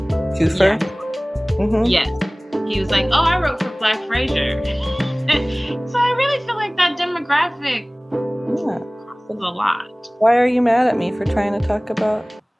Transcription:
Already playing: felt piano A3 D4 G4 B4
0.10 fingered electric bass D2, felt piano A3 D4 G4 B4, soft synth lead E5, kick, closed hi-hat, shaker
0.18 felt piano C5
0.31 shaker
0.44 kick, closed hi-hat
0.66 shaker
0.79 soft synth lead C5, finger snap, snare, closed hi-hat, shaker
1.00 soft synth lead C5, shaker
1.14 soft synth lead D5, closed hi-hat, shaker
1.35 fingered electric bass B1, shaker
1.49 soft synth lead A4, kick, closed hi-hat, shaker
1.71 shaker
1.84 closed hi-hat, shaker
2.05 fingered electric bass C2, soft synth lead A4, closed hi-hat, shaker
2.19 finger snap, snare, closed hi-hat, shaker
2.40 shaker
2.53 felt piano A3 D4 G4 A4, closed hi-hat
2.73 fingered electric bass G1, closed hi-hat, shaker
2.88 fingered electric bass A#1, felt piano A3 C#4 G4 C5, soft synth lead C5, closed hi-hat, shaker
2.95 felt piano D4
3.09 shaker
3.26 closed hi-hat
3.44 shaker
3.58 soft synth lead C5, finger snap, snare, closed hi-hat, shaker
3.79 soft synth lead A4, shaker
3.93 soft synth lead G4, closed hi-hat, shaker
4.14 fingered electric bass D2, shaker
4.28 fingered electric bass C2, felt piano A3 D4 G4 C5, soft synth lead D5, closed hi-hat, shaker
4.50 shaker
4.63 fingered electric bass C2, closed hi-hat, shaker
4.83 soft synth lead C5, snare, closed hi-hat, shaker
4.98 fingered electric bass C3, finger snap, snare, closed hi-hat, shaker
5.19 shaker
5.32 fingered electric bass C2, felt piano A3 D4 G4 B4, open hi-hat
5.52 closed hi-hat, shaker
5.68 felt piano C3 A3 D4 G4 B4
8.12 felt piano C3 A3 D4 G4 B4
8.47 felt piano A3 D4 G4 B4
10.91 felt piano A3 D4 G4 A4
11.26 felt piano A3 D4 G4 C5, kick, closed hi-hat
11.60 kick, closed hi-hat
11.97 finger snap, snare, closed hi-hat
12.30 closed hi-hat

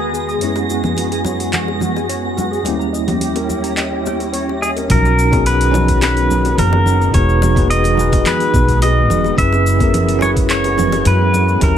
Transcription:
Already playing: tine electric piano E2 D#3 G#3 B3 F#4, string machine G#3 B3 G#4, pedal steel guitar G#4, synth texture A#6
0.00 steel pan B4
0.14 steel pan G#4, shaker
0.29 steel pan D#6, shaker
0.38 tine electric piano F#2 G#3 B3, string machine F#4, steel pan C#5, open hi-hat, shaker
0.43 tine electric piano C#4 E4
0.56 steel pan F#4, high bongo, shaker
0.70 steel pan F#4, shaker
0.84 steel pan G#4, high conga, low conga, shaker
0.96 steel pan F#4, open hi-hat, high bongo, shaker
1.12 steel pan G#5, open hi-hat
1.25 steel pan C#5, high bongo, low conga, shaker
1.40 steel pan F#4, open hi-hat, shaker
1.53 steel pan F#4, clap, open hi-hat, low conga, shaker
1.68 steel pan G#4, high bongo
1.80 steel pan F#4, high conga, low conga, shaker
1.96 steel pan G#5, high bongo, shaker
2.09 steel pan C#5, open hi-hat, shaker
2.24 steel pan F#4
2.37 steel pan F#4, high bongo, low conga, shaker
2.51 steel pan G#4, shaker
2.63 tine electric piano D#2 G3 A#3, string machine C#4 E4 G4, steel pan G4, open hi-hat, high bongo, shaker
2.67 tine electric piano C#4 E4
2.79 steel pan A#5, shaker
2.93 steel pan D#5, shaker
3.07 steel pan G4, open hi-hat, high bongo, high conga, low conga, shaker
3.21 steel pan G4, open hi-hat, shaker
3.36 steel pan A#4, open hi-hat, high bongo
3.49 steel pan G4, low conga, shaker
3.64 steel pan A#5, open hi-hat, shaker
3.77 steel pan D#5, clap, open hi-hat, high bongo, shaker
3.92 steel pan G4
4.05 steel pan G5, high bongo, high conga, shaker
4.20 steel pan C#5, open hi-hat, shaker
4.33 steel pan C#5, open hi-hat, shaker
4.48 steel pan G4, high bongo
4.62 pedal steel guitar G#4, steel pan D#5, shaker
4.76 steel pan A#4, open hi-hat, high bongo, shaker
4.88 upright bass B1, string machine D#3 F#3 B3 F#4, tine electric piano C#4 D#4 F#4 A#4, pedal steel guitar A#4, kick, open hi-hat, low conga, shaker
5.05 high bongo, shaker
5.19 shaker
5.31 tine electric piano C#4 D#4 F#4 G#4, kick, open hi-hat, high bongo, high conga, shaker
5.46 pedal steel guitar B4, open hi-hat, shaker
5.61 open hi-hat, shaker
5.71 tine electric piano C#4 D#4 F#4, high bongo, low conga, shaker
5.88 kick, open hi-hat, shaker
6.02 pedal steel guitar B4, clap, open hi-hat, high bongo, shaker
6.17 open hi-hat, shaker
6.30 high conga, low conga, shaker
6.45 open hi-hat, high bongo, shaker
6.58 upright bass F#1, pedal steel guitar A#4, open hi-hat, low conga, shaker
6.73 high bongo
6.86 low conga, shaker
7.02 shaker
7.12 upright bass E1, string machine D#3 G#3, tine electric piano D#4 F#4 G#4 B4, pedal steel guitar C#5, kick, open hi-hat, high bongo, shaker
7.29 shaker
7.42 high bongo, low conga, shaker
7.55 tine electric piano D#4 F#4 G#4 B4, kick, open hi-hat, high conga, shaker
7.70 pedal steel guitar D#5, open hi-hat, shaker
7.84 open hi-hat, high bongo, shaker
7.95 tine electric piano D#4 F#4 G#4, low conga, shaker
8.01 tine electric piano B4
8.12 kick, open hi-hat, high bongo, shaker
8.26 pedal steel guitar B4, clap, open hi-hat, low conga, shaker
8.40 open hi-hat, shaker
8.53 upright bass B1, kick, high bongo, high conga, shaker
8.68 kick, open hi-hat, shaker
8.82 pedal steel guitar D#5, open hi-hat, high bongo, shaker
9.10 upright bass E1, low conga, shaker
9.24 high bongo, shaker
9.37 upright bass F#1, string machine E3 F#4, tine electric piano C#4 E4 G#4 B4, pedal steel guitar E5, kick, open hi-hat, shaker
9.53 high bongo, shaker
9.66 shaker
9.79 tine electric piano C#4 E4 G#4 A#4, kick, open hi-hat, high conga, shaker
9.94 open hi-hat, high bongo, low conga, shaker
10.09 open hi-hat, shaker
10.19 tine electric piano C#4 E4 G#4, pedal steel guitar C#5, high bongo, low conga, shaker
10.25 tine electric piano B4
10.36 kick, open hi-hat, shaker
10.50 pedal steel guitar C#5, clap, open hi-hat, shaker
10.64 open hi-hat, high bongo, shaker
10.78 high conga, low conga, shaker
10.92 open hi-hat, high bongo, shaker
11.05 upright bass F#2, pedal steel guitar B4, open hi-hat, shaker
11.34 high bongo, low conga, shaker
11.48 shaker
11.60 upright bass D#2, string machine G3 C#4 E4, tine electric piano C#4 E4 G4 A#4, pedal steel guitar A#4, kick, open hi-hat, high bongo, low conga, shaker

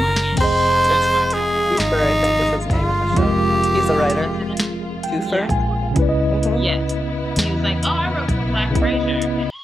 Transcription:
Already playing: fingered electric bass F#1, tine electric piano C#3 B3 E4 C#5 D#5, tenor saxophone A#4
0.16 snare
0.32 tine electric piano F3 C4
0.37 fingered electric bass F1, string section G#3 F4, tenor saxophone C5, tine electric piano G5, kick, closed hi-hat, crash
0.41 tine electric piano G#4 D#5
0.84 closed hi-hat
1.30 tenor saxophone G#4, closed hi-hat
1.77 fingered electric bass G#1, tenor saxophone D#4, snare, closed hi-hat
2.24 closed hi-hat
2.70 fingered electric bass G1, tenor saxophone F4, kick, closed hi-hat
3.11 tine electric piano F3 C4
3.16 fingered electric bass F1, tine electric piano G#3 F4, tenor saxophone G4, kick, closed hi-hat
3.23 tine electric piano A#4
3.64 closed hi-hat
4.10 closed hi-hat
4.57 snare, closed hi-hat
5.03 tine electric piano G5, closed hi-hat
5.49 fingered electric bass A#1, tine electric piano G#5, kick, closed hi-hat
5.91 tine electric piano C#3 C#4
5.96 fingered electric bass C#2, string section B3 E4, tine electric piano E4 B4, kick, closed hi-hat
6.02 tine electric piano D5
6.09 tine electric piano D#5
6.43 closed hi-hat
6.89 closed hi-hat
7.36 fingered electric bass E2, snare, closed hi-hat
7.83 closed hi-hat
8.28 fingered electric bass B1, kick, closed hi-hat
8.70 tine electric piano C#3 C#4
8.75 fingered electric bass C#2, tine electric piano B3 E4, kick, closed hi-hat
8.82 tine electric piano D#5
9.22 closed hi-hat

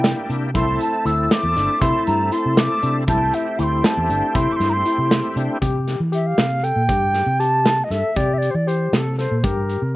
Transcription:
Already playing: fingered electric bass C3, tonewheel organ A#3 D4 E4 G4, tine electric piano E4, flute G5
0.04 snare, closed hi-hat
0.29 fingered electric bass C3, tine electric piano D4, closed hi-hat
0.54 fingered electric bass C2, tonewheel organ A3 C4 E4 A4, tine electric piano E4, flute C6, kick, closed hi-hat
0.80 flute A5, closed hi-hat
1.05 fingered electric bass D2, tine electric piano E4, flute E6, closed hi-hat
1.23 flute E6
1.31 flute D6, snare, closed hi-hat
1.43 fingered electric bass E2
1.56 fingered electric bass G1, tine electric piano D4, snare, closed hi-hat
1.81 fingered electric bass C3, tine electric piano E4, flute C6, kick, closed hi-hat
2.07 fingered electric bass G2, flute A#5, closed hi-hat
2.32 tine electric piano E4, flute C6, closed hi-hat
2.46 fingered electric bass C3
2.57 flute D6, snare, closed hi-hat
2.83 fingered electric bass C3, tine electric piano D4, closed hi-hat
3.07 fingered electric bass C2, tonewheel organ A3 C4 E4 G4, tine electric piano E4, flute A5, kick, closed hi-hat
3.33 flute E5, closed hi-hat
3.59 fingered electric bass D2, tine electric piano E4, flute D6, closed hi-hat
3.63 flute C6
3.84 flute A5, snare, closed hi-hat
3.97 fingered electric bass E2
4.10 fingered electric bass G1, tine electric piano D4, closed hi-hat
4.35 fingered electric bass C3, tine electric piano E4, flute C6, kick, closed hi-hat
4.52 flute C6 D6
4.60 fingered electric bass G2, snare, closed hi-hat
4.69 flute A#5 C6
4.86 tine electric piano E4, closed hi-hat
4.98 fingered electric bass C3
5.11 snare, closed hi-hat
5.36 fingered electric bass C3, tine electric piano D4, closed hi-hat
5.62 fingered electric bass C3, tine electric piano G4, kick, closed hi-hat
5.88 snare, closed hi-hat
6.00 fingered electric bass E3
6.12 tine electric piano G4, flute E5, closed hi-hat
6.27 flute F5
6.38 fingered electric bass C3, snare, closed hi-hat
6.63 tine electric piano A4, flute G5, closed hi-hat
6.76 fingered electric bass A#2
6.89 fingered electric bass G2, tine electric piano G4, kick, closed hi-hat
7.14 snare, closed hi-hat
7.26 fingered electric bass C3
7.40 tine electric piano G4, flute A5, closed hi-hat
7.66 snare, closed hi-hat
7.84 flute D#5
7.90 fingered electric bass G2, tine electric piano A4, flute E5, snare, closed hi-hat
8.16 fingered electric bass C3, tine electric piano G4, flute D5, kick, closed hi-hat
8.34 flute E5
8.38 flute D5
8.42 closed hi-hat
8.51 fingered electric bass E3, flute C5
8.55 flute D5
8.67 tine electric piano G4, flute C5, closed hi-hat
8.93 fingered electric bass C3, flute C5, snare, closed hi-hat
8.98 flute A4
9.19 tine electric piano A4, flute C5, snare, closed hi-hat
9.31 fingered electric bass A#2
9.38 flute C5
9.44 fingered electric bass G2, tine electric piano G4, flute A#4, kick, closed hi-hat
9.69 closed hi-hat
9.82 fingered electric bass C3

